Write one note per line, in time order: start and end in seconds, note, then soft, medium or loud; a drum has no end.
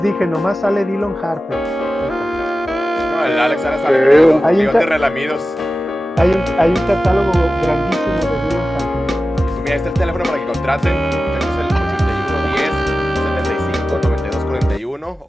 0.00 0.05 A#3 medium
0.00 0.05 C#4 medium
0.00 0.05 F4 medium
0.00 0.93 G#4 medium
0.00 0.06 C5 loud
0.00 1.08 C#5 medium
0.05 0.26 A#3 medium
0.05 0.26 C#4 medium
0.05 0.26 F4 medium
0.05 0.26 C5 medium
0.34 0.55 A#3 medium
0.34 0.55 C#4 medium
0.34 0.55 F4 medium
0.34 0.55 C5 medium
0.64 0.84 A#3 medium
0.64 0.84 C#4 medium
0.64 0.84 F4 medium
0.64 0.85 C5 medium
0.93 1.07 G#4 medium
0.93 1.07 C5 medium
1.08 1.22 A#4 medium
1.08 1.21 C#5 medium
1.22 1.36 C5 medium
1.22 1.36 D#5 medium
1.36 1.50 C#5 soft
1.36 1.64 F5 medium
1.51 1.71 A#3 medium
1.51 2.11 C#4 medium
1.51 1.72 D#4 medium
1.51 1.72 G4 medium
1.51 1.72 C#5 loud
1.79 2.00 A#3 medium
1.79 2.01 D#4 medium
1.79 2.01 G4 medium
1.79 2.01 C5 loud
2.09 2.30 A#3 medium
2.09 2.30 D#4 medium
2.09 2.67 F4 loud
2.09 2.30 G4 medium
2.09 2.30 A#4 medium
2.38 2.59 A#3 medium
2.38 2.59 D#4 medium
2.38 2.59 G4 medium
2.38 2.59 C#5 medium
2.67 2.88 A#3 medium
2.67 2.88 D#4 medium
2.67 3.27 F4 loud
2.67 2.88 G4 medium
2.67 2.89 C#5 medium
2.96 3.17 A#3 medium
2.96 3.17 D#4 medium
2.96 3.17 G4 medium
2.96 3.18 C#5 medium
3.25 3.46 A#3 medium
3.25 3.46 D#4 medium
3.25 3.57 D#4 medium
3.25 3.46 G4 medium
3.25 3.47 A#4 loud
3.54 3.75 A#3 medium
3.54 4.72 C#4 medium
3.54 3.75 D#4 medium
3.54 3.76 G4 medium
3.54 3.76 C#5 medium
3.83 4.04 A#3 medium
3.83 4.04 D#4 medium
3.83 4.05 G4 medium
3.83 4.05 C#5 loud
4.12 4.33 A#3 medium
4.12 4.33 D#4 medium
4.12 4.34 G4 medium
4.12 4.34 C5 loud
4.42 4.62 A#3 medium
4.42 4.63 D#4 medium
4.42 4.63 G4 medium
4.42 4.63 C#5 medium
4.70 4.91 A#3 medium
4.70 4.92 D#4 medium
4.70 4.92 G4 medium
4.70 4.92 C#5 medium
5.00 5.21 A#3 medium
5.00 5.21 D#4 medium
5.00 5.21 G4 medium
5.00 5.21 C#5 medium
5.29 5.50 A#3 medium
5.29 5.50 D#4 medium
5.29 5.50 G4 medium
5.29 5.50 C#5 medium
5.58 5.79 A#3 loud
5.58 5.79 D#4 medium
5.58 5.79 G4 medium
5.58 5.80 C#5 loud
5.87 6.08 A#3 medium
5.87 6.08 D#4 medium
5.87 6.09 G4 medium
5.87 6.09 C#5 medium
6.16 6.50 A#1 medium
6.16 6.37 A#3 medium
6.16 6.37 C#4 medium
6.16 6.78 C#4 medium
6.16 6.38 F4 medium
6.16 6.38 C5 loud
6.16 kick loud
6.16 closed hi-hat medium
6.45 6.66 A#3 medium
6.45 6.67 C#4 medium
6.45 6.67 F4 medium
6.45 6.67 G#4 medium
6.45 closed hi-hat medium
6.60 6.72 G#1 medium
6.75 6.97 A#1 medium
6.75 6.95 A#3 medium
6.75 6.96 C#4 medium
6.75 6.96 F4 medium
6.75 7.34 F4 loud
6.75 6.96 C5 medium
6.75 cross-stick loud
6.75 closed hi-hat medium
7.04 7.27 C2 medium
7.04 7.25 A#3 medium
7.04 7.25 C#4 medium
7.04 7.25 F4 medium
7.04 7.25 A#4 medium
7.04 kick medium
7.04 closed hi-hat medium
7.33 7.56 C#2 medium
7.33 7.54 A#3 medium
7.33 7.54 C#4 medium
7.33 7.54 F4 medium
7.33 7.95 F4 loud
7.33 7.55 C5 medium
7.33 kick medium
7.33 closed hi-hat medium
7.62 7.84 A#1 medium
7.62 7.83 A#3 medium
7.62 7.83 C#4 medium
7.62 7.83 F4 medium
7.62 7.84 D#5 medium
7.62 closed hi-hat medium
7.91 8.12 A#3 medium
7.91 8.12 C#4 medium
7.91 8.24 D#4 medium
7.91 8.12 F4 medium
7.91 8.13 C5 medium
7.91 cross-stick loud
7.91 closed hi-hat medium
8.06 8.17 G#1 medium
8.21 8.32 G#1 medium
8.21 8.41 A#3 medium
8.21 8.42 C#4 medium
8.21 9.38 C#4 medium
8.21 8.42 F4 medium
8.21 8.42 C#5 medium
8.21 closed hi-hat medium
8.35 8.46 A1 medium
8.50 8.83 A#1 loud
8.50 8.70 A#3 medium
8.50 8.71 C#4 medium
8.50 8.71 F4 medium
8.50 8.71 A#4 loud
8.50 closed hi-hat medium
8.79 8.99 A#3 medium
8.79 9.00 C#4 medium
8.79 9.00 F4 medium
8.79 9.00 G#4 medium
8.79 closed hi-hat medium
8.94 9.05 C2 medium
9.08 9.38 A#1 medium
9.08 9.29 A#3 medium
9.08 9.29 C#4 medium
9.08 9.29 F4 medium
9.08 9.29 C5 medium
9.08 cross-stick loud
9.08 closed hi-hat medium
9.37 9.60 G#1 medium
9.37 9.58 A#3 medium
9.37 9.58 C#4 medium
9.37 9.58 F4 medium
9.37 9.58 C5 medium
9.37 kick medium
9.37 closed hi-hat medium
9.66 9.89 A#1 medium
9.66 9.87 A#3 medium
9.66 9.87 C#4 medium
9.66 9.87 F4 medium
9.66 9.87 C5 medium
9.66 closed hi-hat medium
9.95 10.18 F1 medium
9.95 10.16 A#3 medium
9.95 10.16 C#4 medium
9.95 10.16 F4 medium
9.95 10.16 C5 medium
9.95 kick medium
9.95 closed hi-hat medium
10.23 10.45 A#3 loud
10.23 10.45 C#4 loud
10.23 10.45 F4 loud
10.23 10.45 C5 loud
10.23 cross-stick loud
10.23 closed hi-hat medium
10.53 10.76 D2 medium
10.53 10.74 A#3 medium
10.53 10.74 C#4 medium
10.53 10.74 F4 medium
10.53 10.75 C5 loud
10.53 closed hi-hat medium
10.82 11.16 D#2 loud
10.82 11.03 G3 medium
10.82 11.03 C#4 medium
10.82 11.44 C#4 medium
10.82 11.04 D#4 medium
10.82 11.04 A#4 medium
10.82 kick loud
10.82 closed hi-hat medium
11.11 11.32 G3 medium
11.11 11.32 C#4 medium
11.11 11.33 D#4 medium
11.11 11.33 A#4 loud
11.11 closed hi-hat medium
11.27 11.41 C#2 medium
11.41 11.63 D#2 medium
11.41 11.62 G3 medium
11.41 11.62 C#4 medium
11.41 11.62 D#4 medium
11.41 11.73 F4 medium
11.41 11.62 C#5 medium
11.41 cross-stick loud
11.41 closed hi-hat medium
11.69 11.92 F2 medium
11.69 11.90 G3 medium
11.69 11.91 C#4 medium
11.69 11.91 D#4 medium
11.69 11.91 G4 medium
11.69 14.77 G4 loud
11.69 kick medium
11.69 closed hi-hat medium
11.99 12.21 G2 medium
11.99 12.20 G3 medium
11.99 12.20 C#4 medium
11.99 12.20 D#4 medium
11.99 12.20 F4 medium
11.99 kick medium
11.99 closed hi-hat medium
12.28 12.50 D#2 medium
12.28 12.49 G3 medium
12.28 12.49 C#4 medium
12.28 12.49 D#4 medium
12.28 12.49 A#4 medium
12.28 closed hi-hat medium
12.57 12.78 G3 loud
12.57 12.78 C#4 medium
12.57 12.79 D#4 loud
12.57 12.79 A#4 loud
12.57 cross-stick loud
12.57 closed hi-hat medium
12.72 12.83 C#2 medium
12.86 12.97 C#2 medium
12.86 13.07 G3 medium
12.86 13.08 C#4 medium
12.86 13.08 D#4 medium
12.86 13.08 A#4 loud
12.86 closed hi-hat medium
13.01 13.12 D2 medium
13.15 13.48 D#2 loud
13.15 13.36 G3 loud
13.15 13.36 C#4 medium
13.15 13.36 D#4 loud
13.15 13.37 C5 loud
13.15 closed hi-hat medium
13.44 13.65 G3 loud
13.44 13.66 C#4 medium
13.44 13.66 D#4 loud
13.44 13.66 A#4 loud
13.44 closed hi-hat medium
13.59 13.70 F2 medium
13.73 13.96 D#2 medium
13.73 13.94 G3 medium
13.73 13.95 C#4 medium
13.73 13.95 D#4 medium
13.73 13.95 A#4 medium
13.73 cross-stick loud
13.73 closed hi-hat medium
13.89 closed hi-hat soft
14.03 14.25 C#2 medium
14.03 14.24 G3 medium
14.03 14.24 C#4 medium
14.03 14.24 D#4 medium
14.03 14.24 A#4 medium
14.03 kick medium
14.03 closed hi-hat medium
14.18 closed hi-hat soft
14.31 14.54 D#2 medium
14.31 14.53 G3 medium
14.31 14.53 C#4 medium
14.31 14.53 D#4 medium
14.31 14.53 A#4 medium
14.31 closed hi-hat medium
14.61 14.77 A#1 medium
14.61 14.77 G3 medium
14.61 14.77 C#4 medium
14.61 14.77 D#4 medium
14.61 14.77 A#4 medium
14.61 kick medium
14.61 closed hi-hat medium